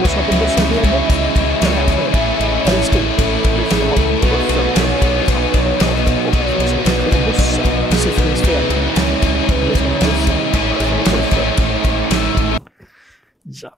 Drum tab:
RD |x-x-x-x-x-x-x-x-|x-x-x-x-x-x-x-x-|x-x-x-x-x-x-x-x-|x-x-x-x-x-x-x-x-|
SD |----oo------o---|----oo------o---|----o-------o---|----o-------o---|
BD |o-----o-o-o---o-|o-----o-o-o---o-|o-----o-o-o---o-|o-----o-o-o---o-|

RD |x-x-x-x-x-x-x-x-|x-x-x-x-x-x-x-x-|
SD |----o-------o---|----o-------o---|
BD |o-----o-o-o---o-|o-----o-o-o---o-|